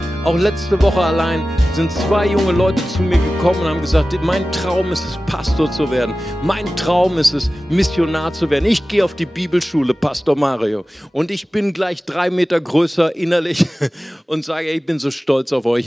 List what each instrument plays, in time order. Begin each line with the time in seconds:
Already playing: fingered electric bass D2, grand piano A#2 G#3 A#3 D4 F4 G#4, tonewheel organ F4 G#4 D5
0.02 closed hi-hat
0.41 closed hi-hat
0.79 fingered electric bass D#2, grand piano D#3 G#3 A#3 C#4 D#4 F#4, tonewheel organ G#3 A#3 C#4 A#4, kick, closed hi-hat
0.87 grand piano G#4
1.19 closed hi-hat
1.58 fingered electric bass E2, kick, snare, closed hi-hat
1.95 fingered electric bass D#2, grand piano D#3 G3 A#3 C#4 D#4 F#4, tonewheel organ G3 A#3 C#4, snare
2.03 grand piano G4
2.37 snare
2.56 mid tom
2.77 snare
2.95 floor tom
3.12 fingered electric bass D#2, grand piano D#3 G3 A#3 C#4 D#4 G4, tonewheel organ D#3 G3 C#4 G4, horn section G4, kick, crash
3.16 horn section C#4 A#4
3.54 closed hi-hat
3.92 fingered electric bass C#2, horn section B4, kick, cross-stick, closed hi-hat
4.29 fingered electric bass D#2, grand piano F#3 A#3 C#4 D#4 A#4, closed hi-hat
4.33 grand piano G3, horn section C#4 G4 A#4, cross-stick
4.70 closed hi-hat
5.08 fingered electric bass A1, horn section G4, closed hi-hat
5.46 fingered electric bass A#1, grand piano A#2 G#3 A#3 C#4 E4 G#4, tonewheel organ E3 A#3 C#4 G#4, kick, closed hi-hat
5.50 horn section C#4 E4 G#4
5.87 closed hi-hat
6.25 fingered electric bass G#1, cross-stick, closed hi-hat
6.63 fingered electric bass A#1, grand piano A#2 D3 F3 G#3 A#3 G#4, tonewheel organ D3 F3 A#3 G4, cross-stick, closed hi-hat
6.72 tonewheel organ G#4
7.04 tonewheel organ F5, closed hi-hat
7.42 fingered electric bass D2, tonewheel organ G#5, kick, closed hi-hat
7.81 fingered electric bass D#2, grand piano D#3 G3 A#3 D#4 G4 A#4, tonewheel organ D#3 G3 G4, horn section D#4 G4 A#4, kick, closed hi-hat
8.21 closed hi-hat
8.60 fingered electric bass C#2, horn section B4, kick, cross-stick, closed hi-hat
8.97 fingered electric bass D#2, grand piano G3 A#3 D#4 G4 C#5, horn section D#4 G4, cross-stick, closed hi-hat
9.02 horn section A#4
9.38 closed hi-hat
9.76 fingered electric bass G1, closed hi-hat
10.15 fingered electric bass G#1, grand piano G#2 G#3 B3 D#4 F#4 G#4, tonewheel organ D#3 G#3 B3 F#4, horn section D#4 F#4 B4, kick, closed hi-hat
10.55 closed hi-hat
10.94 fingered electric bass F#1, kick, cross-stick, closed hi-hat
11.32 fingered electric bass G#1, grand piano G#3 B3 D#4 F#4 G#4, snare
11.54 snare
11.72 grand piano F#5
11.92 mid tom
12.11 fingered electric bass G1, grand piano D#5, mid tom
12.30 floor tom